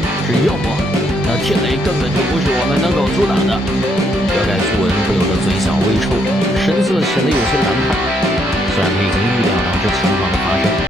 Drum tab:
CC |xxxxxxxx|xxxxxxxx|xxxxxxxx|xxxxxxxx|
SD |--o---o-|--o---o-|--o---o-|--o---o-|
BD |o--ooo-o|o--ooo-o|o--ooo-o|o--ooo-o|

CC |xxxxxxxx|xxxx----|x-x-x-x-|x-x-x-x-|
SD |--o---o-|--o---oo|--o---o-|--o---o-|
BD |o--ooo-o|o--o----|oo--o--o|oo--o--o|

CC |x-x-x-x-|
SD |--o---o-|
BD |oo--o--o|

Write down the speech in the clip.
是妖魔，那天雷根本就不是我们能够阻挡的。袁盖苏文不由得嘴角微抽，神色显得有些难看。虽然他已经预料到这情况的发生，